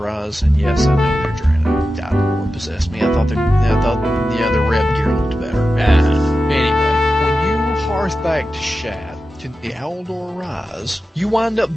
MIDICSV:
0, 0, Header, 1, 5, 480
1, 0, Start_track
1, 0, Key_signature, 2, "major"
1, 0, Tempo, 341880
1, 592, Time_signature, 4, 2, 24, 8
1, 16508, End_track
2, 0, Start_track
2, 0, Title_t, "Trumpet"
2, 0, Program_c, 0, 56
2, 902, Note_on_c, 0, 65, 70
2, 1089, Note_on_c, 0, 66, 68
2, 1110, Note_off_c, 0, 65, 0
2, 1357, Note_off_c, 0, 66, 0
2, 1365, Note_on_c, 0, 69, 84
2, 1812, Note_off_c, 0, 69, 0
2, 4720, Note_on_c, 0, 65, 75
2, 4918, Note_on_c, 0, 66, 66
2, 4939, Note_off_c, 0, 65, 0
2, 5176, Note_off_c, 0, 66, 0
2, 5185, Note_on_c, 0, 69, 70
2, 5633, Note_off_c, 0, 69, 0
2, 6165, Note_on_c, 0, 71, 79
2, 6603, Note_off_c, 0, 71, 0
2, 6626, Note_on_c, 0, 69, 80
2, 7240, Note_off_c, 0, 69, 0
2, 8251, Note_on_c, 0, 69, 96
2, 13168, Note_off_c, 0, 69, 0
2, 16508, End_track
3, 0, Start_track
3, 0, Title_t, "Grand piano"
3, 0, Program_c, 1, 0
3, 1071, Note_on_c, 1, 57, 53
3, 1071, Note_on_c, 1, 59, 49
3, 1089, Note_on_c, 1, 64, 48
3, 1093, Note_on_c, 1, 66, 58
3, 1340, Note_off_c, 1, 57, 0
3, 1340, Note_off_c, 1, 59, 0
3, 1349, Note_off_c, 1, 64, 0
3, 1351, Note_off_c, 1, 66, 0
3, 2315, Note_on_c, 1, 59, 69
3, 2323, Note_on_c, 1, 62, 61
3, 2331, Note_on_c, 1, 66, 60
3, 2345, Note_on_c, 1, 67, 68
3, 2482, Note_off_c, 1, 59, 0
3, 2486, Note_off_c, 1, 62, 0
3, 2490, Note_off_c, 1, 66, 0
3, 2497, Note_off_c, 1, 67, 0
3, 2966, Note_on_c, 1, 59, 60
3, 2974, Note_on_c, 1, 62, 58
3, 2986, Note_on_c, 1, 66, 49
3, 2995, Note_on_c, 1, 67, 67
3, 3243, Note_off_c, 1, 59, 0
3, 3247, Note_off_c, 1, 62, 0
3, 3253, Note_off_c, 1, 66, 0
3, 3258, Note_off_c, 1, 67, 0
3, 4222, Note_on_c, 1, 59, 82
3, 4230, Note_on_c, 1, 64, 75
3, 4238, Note_on_c, 1, 66, 70
3, 4249, Note_on_c, 1, 71, 80
3, 4391, Note_off_c, 1, 59, 0
3, 4395, Note_off_c, 1, 64, 0
3, 4398, Note_off_c, 1, 66, 0
3, 4404, Note_off_c, 1, 71, 0
3, 5177, Note_on_c, 1, 59, 56
3, 5187, Note_on_c, 1, 64, 51
3, 5193, Note_on_c, 1, 66, 53
3, 5204, Note_on_c, 1, 69, 62
3, 5629, Note_off_c, 1, 59, 0
3, 5638, Note_off_c, 1, 64, 0
3, 5641, Note_off_c, 1, 66, 0
3, 5647, Note_off_c, 1, 69, 0
3, 5650, Note_on_c, 1, 59, 65
3, 5660, Note_on_c, 1, 64, 64
3, 5675, Note_on_c, 1, 66, 64
3, 5679, Note_on_c, 1, 71, 80
3, 6282, Note_off_c, 1, 59, 0
3, 6287, Note_off_c, 1, 64, 0
3, 6295, Note_off_c, 1, 66, 0
3, 6297, Note_off_c, 1, 71, 0
3, 7092, Note_on_c, 1, 59, 57
3, 7100, Note_on_c, 1, 64, 48
3, 7108, Note_on_c, 1, 66, 53
3, 7122, Note_on_c, 1, 69, 63
3, 7723, Note_off_c, 1, 59, 0
3, 7727, Note_off_c, 1, 64, 0
3, 7731, Note_off_c, 1, 66, 0
3, 7738, Note_off_c, 1, 69, 0
3, 7764, Note_on_c, 1, 59, 52
3, 7771, Note_on_c, 1, 64, 48
3, 7781, Note_on_c, 1, 66, 45
3, 7791, Note_on_c, 1, 71, 54
3, 8232, Note_off_c, 1, 59, 0
3, 8233, Note_on_c, 1, 38, 63
3, 8242, Note_on_c, 1, 50, 56
3, 8243, Note_off_c, 1, 64, 0
3, 8249, Note_off_c, 1, 66, 0
3, 8253, Note_on_c, 1, 59, 52
3, 8259, Note_off_c, 1, 71, 0
3, 8265, Note_on_c, 1, 64, 58
3, 8270, Note_on_c, 1, 66, 69
3, 13235, Note_off_c, 1, 38, 0
3, 13244, Note_off_c, 1, 50, 0
3, 13254, Note_off_c, 1, 59, 0
3, 13266, Note_off_c, 1, 64, 0
3, 13271, Note_off_c, 1, 66, 0
3, 16508, End_track
4, 0, Start_track
4, 0, Title_t, "Upright bass"
4, 0, Program_c, 2, 32
4, 585, Note_on_c, 2, 38, 84
4, 1053, Note_off_c, 2, 38, 0
4, 1068, Note_on_c, 2, 37, 76
4, 1527, Note_off_c, 2, 37, 0
4, 1535, Note_on_c, 2, 35, 77
4, 1702, Note_off_c, 2, 35, 0
4, 1702, Note_on_c, 2, 33, 56
4, 1854, Note_off_c, 2, 33, 0
4, 1863, Note_on_c, 2, 31, 59
4, 2009, Note_off_c, 2, 31, 0
4, 2017, Note_on_c, 2, 39, 81
4, 2480, Note_off_c, 2, 39, 0
4, 2488, Note_on_c, 2, 40, 71
4, 2948, Note_off_c, 2, 40, 0
4, 2957, Note_on_c, 2, 43, 78
4, 3433, Note_off_c, 2, 43, 0
4, 3446, Note_on_c, 2, 39, 77
4, 3907, Note_off_c, 2, 39, 0
4, 3916, Note_on_c, 2, 41, 89
4, 4379, Note_off_c, 2, 41, 0
4, 4387, Note_on_c, 2, 38, 74
4, 4859, Note_off_c, 2, 38, 0
4, 4868, Note_on_c, 2, 31, 87
4, 5344, Note_off_c, 2, 31, 0
4, 5358, Note_on_c, 2, 33, 80
4, 5829, Note_off_c, 2, 33, 0
4, 5837, Note_on_c, 2, 35, 90
4, 6307, Note_off_c, 2, 35, 0
4, 6318, Note_on_c, 2, 38, 82
4, 6783, Note_off_c, 2, 38, 0
4, 6791, Note_on_c, 2, 37, 70
4, 7264, Note_off_c, 2, 37, 0
4, 7271, Note_on_c, 2, 35, 75
4, 7557, Note_off_c, 2, 35, 0
4, 7760, Note_on_c, 2, 33, 86
4, 8218, Note_off_c, 2, 33, 0
4, 8226, Note_on_c, 2, 38, 90
4, 13172, Note_off_c, 2, 38, 0
4, 16508, End_track
5, 0, Start_track
5, 0, Title_t, "Muted upright bass strokes"
5, 7579, Note_on_c, 9, 29, 33
5, 7720, Note_off_c, 9, 29, 0
5, 16508, End_track
0, 0, End_of_file